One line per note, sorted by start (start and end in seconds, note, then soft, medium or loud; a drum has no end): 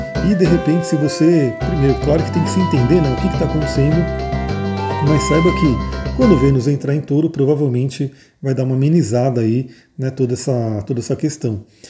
0.00 0.19 B4 loud
0.00 0.32 E5 medium
0.15 0.27 C2 medium
0.15 0.26 G3 loud
0.15 0.25 B3 medium
0.15 0.26 C4 loud
0.15 0.25 B4 medium
0.15 0.25 C5 medium
0.15 0.25 E5 medium
0.15 pandeiro loud
0.30 0.49 D5 medium
0.45 0.56 C2 medium
0.45 0.55 G3 loud
0.45 0.55 B3 loud
0.45 0.55 C4 medium
0.45 1.04 G4 loud
0.45 0.55 B4 medium
0.45 0.55 C5 medium
0.45 1.31 C5 medium
0.45 0.55 E5 medium
0.45 pandeiro loud
1.03 1.30 F4 medium
1.31 1.58 E4 medium
1.31 1.86 E5 medium
1.60 1.98 C2 medium
1.60 2.16 C3 medium
1.60 2.20 G4 loud
1.60 1.88 G4 medium
1.60 1.89 B4 medium
1.60 1.88 C5 medium
1.60 1.89 E5 medium
1.60 pandeiro medium
1.76 pandeiro soft
1.88 1.95 F5 medium
1.88 muted cavaquinho stroke soft
1.88 pandeiro medium
2.01 2.15 C2 medium
2.01 2.27 G3 medium
2.01 2.28 B3 medium
2.01 2.28 E4 medium
2.01 2.17 B4 medium
2.01 2.17 C5 medium
2.01 2.16 E5 medium
2.01 pandeiro medium
2.17 2.78 G2 loud
2.17 2.74 G2 medium
2.17 3.90 E4 loud
2.17 2.32 G4 soft
2.17 2.32 B4 soft
2.17 2.32 C5 soft
2.17 2.32 E5 medium
2.17 2.31 G5 medium
2.17 pandeiro medium
2.31 2.58 G3 medium
2.31 2.58 B3 medium
2.31 2.58 E4 medium
2.31 2.45 B4 soft
2.31 2.45 C5 soft
2.31 2.46 E5 soft
2.31 2.46 A5 medium
2.31 pandeiro soft
2.44 2.60 G4 soft
2.44 2.59 B4 medium
2.44 2.60 C5 soft
2.44 2.58 E5 medium
2.44 2.76 B5 medium
2.44 pandeiro medium
2.59 2.71 G3 medium
2.59 2.71 B3 medium
2.59 2.71 E4 medium
2.59 2.75 B4 medium
2.59 2.75 C5 medium
2.59 2.74 E5 medium
2.59 pandeiro medium
2.74 3.13 C2 loud
2.74 3.31 C3 medium
2.74 3.15 G3 medium
2.74 3.15 B3 medium
2.74 3.15 E4 medium
2.74 2.90 G4 medium
2.74 2.90 B4 medium
2.74 2.90 C5 medium
2.74 3.59 G5 loud
2.74 pandeiro medium
2.78 2.90 E5 medium
2.91 3.04 B4 soft
2.91 3.04 C5 soft
2.91 3.04 E5 medium
2.91 pandeiro soft
3.04 muted cavaquinho stroke soft
3.04 pandeiro medium
3.17 3.31 C2 medium
3.17 3.43 G3 medium
3.17 3.43 B3 medium
3.17 3.43 E4 medium
3.17 3.47 B4 medium
3.17 3.48 C5 medium
3.17 3.47 E5 medium
3.17 pandeiro medium
3.33 3.71 C2 medium
3.33 3.89 G2 medium
3.33 pandeiro medium
3.49 3.87 G3 medium
3.49 3.88 B3 medium
3.49 3.88 E4 medium
3.49 3.61 B4 soft
3.49 3.60 C5 soft
3.49 3.61 E5 soft
3.49 pandeiro soft
3.59 3.75 G4 medium
3.59 3.74 B4 medium
3.59 3.75 C5 medium
3.59 4.20 E5 medium
3.59 3.73 E5 medium
3.59 pandeiro medium
3.74 3.88 C2 medium
3.74 3.89 B4 soft
3.74 3.90 C5 soft
3.74 3.89 E5 soft
3.74 pandeiro medium
3.90 4.28 C2 medium
3.90 4.46 C3 medium
3.90 4.30 G3 medium
3.90 4.30 A#3 medium
3.90 4.18 E4 medium
3.90 4.30 E4 medium
3.90 5.60 G4 loud
3.90 4.18 A#4 medium
3.90 4.19 C5 medium
3.90 4.19 E5 medium
3.90 pandeiro medium
4.08 pandeiro soft
4.18 4.47 F5 medium
4.18 muted cavaquinho stroke soft
4.18 pandeiro medium
4.32 4.46 C2 medium
4.32 4.58 G3 medium
4.32 4.58 A#3 medium
4.32 4.58 E4 medium
4.32 4.48 A#4 medium
4.32 4.47 C5 medium
4.32 4.47 E5 medium
4.32 pandeiro medium
4.48 5.04 G2 medium
4.48 5.07 G2 loud
4.48 4.62 E4 soft
4.48 4.62 A#4 soft
4.48 4.63 C5 medium
4.48 4.62 E5 medium
4.48 4.54 G5 loud
4.48 pandeiro medium
4.63 4.88 G3 medium
4.63 4.88 A#3 medium
4.63 4.88 E4 medium
4.63 4.76 A#4 soft
4.63 4.76 C5 soft
4.63 4.77 E5 soft
4.63 pandeiro soft
4.76 4.91 E4 soft
4.76 4.90 A#4 medium
4.76 4.89 C5 medium
4.76 4.88 E5 medium
4.76 4.92 A5 medium
4.76 pandeiro medium
4.89 5.01 G3 medium
4.89 5.01 A#3 medium
4.89 5.01 E4 medium
4.89 5.05 A#4 medium
4.89 5.05 C5 medium
4.89 5.04 E5 medium
4.89 5.06 A#5 loud
4.89 pandeiro medium
5.06 5.43 C2 medium
5.06 5.61 C3 medium
5.06 5.45 G3 medium
5.06 5.45 A#3 medium
5.06 5.20 E4 medium
5.06 5.46 E4 medium
5.06 5.20 A#4 medium
5.06 5.20 C5 medium
5.06 5.20 E5 medium
5.06 5.89 C6 loud
5.06 pandeiro medium
5.21 5.34 A#4 soft
5.21 5.34 C5 medium
5.21 5.34 E5 medium
5.21 pandeiro soft
5.34 muted cavaquinho stroke soft
5.34 pandeiro medium
5.47 5.61 C2 medium
5.47 5.73 G3 medium
5.47 5.73 A#3 medium
5.47 5.74 E4 medium
5.47 5.78 A#4 medium
5.47 5.77 C5 medium
5.47 5.77 E5 medium
5.47 pandeiro medium
5.64 6.01 C2 loud
5.64 6.19 G2 medium
5.64 6.18 E4 medium
5.64 pandeiro medium
5.79 6.18 G3 medium
5.79 6.18 A#3 medium
5.79 6.18 E4 medium
5.79 5.91 A#4 soft
5.79 5.92 C5 soft
5.79 5.92 E5 soft
5.79 pandeiro soft
5.91 6.06 E4 medium
5.91 6.05 A#4 medium
5.91 6.04 C5 medium
5.91 6.03 E5 medium
5.91 pandeiro medium
6.04 6.18 C2 medium
6.04 6.20 A#4 soft
6.04 6.20 C5 soft
6.04 6.19 E5 medium
6.04 pandeiro medium
6.21 6.49 C2 medium
6.21 7.02 C3 medium
6.21 7.02 G3 medium
6.21 7.02 B3 medium
6.21 6.49 E4 medium
6.21 7.02 E4 medium
6.21 6.44 G4 medium
6.21 6.45 B4 medium
6.21 6.45 C5 medium
6.21 6.46 E5 medium
6.21 6.48 C6 medium
6.21 pandeiro medium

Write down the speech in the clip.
e de repente, se você. Primeiro, claro que tem que se entender né, o que está acontecendo, mas saiba que quando Vênus entrar em touro, provavelmente vai dar uma amenizada aí, né, toda essa, toda essa questão.